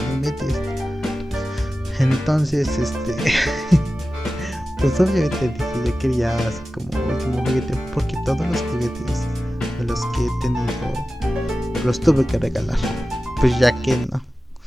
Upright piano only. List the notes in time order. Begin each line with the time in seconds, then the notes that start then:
0.26 A4
0.40 C5
0.54 D5
0.67 F5
0.80 G5
1.06 G5
1.34 A#4 D5
2.63 B4
2.68 C5
2.81 D5
2.95 C5
3.09 D5
3.21 F5
3.46 A4 D5
4.77 B4
4.81 C5
4.94 D5
5.08 C5
5.21 D5
5.34 F5
5.60 A4 D5
6.95 C5
7.09 D5
7.23 F5
7.33 F#5
7.38 G5
8.15 A5
8.28 G5
8.41 F5
8.55 A4 D5
9.89 D6
10.02 C6
10.15 A#5
10.28 C6
10.42 A#5
10.55 A5
10.68 G#5
10.82 G5
10.96 A5
11.10 G#5
11.22 G5
11.36 C#5
11.49 A4
12.84 G5
13.11 A5
13.26 C6
13.38 A5
13.52 G5
13.66 A5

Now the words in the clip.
ni metes. Entonces, este, pues obviamente dije, ya quería así como último juguete, porque todos los juguetes de los que he tenido, los tuve que regalar. Pues ya que no.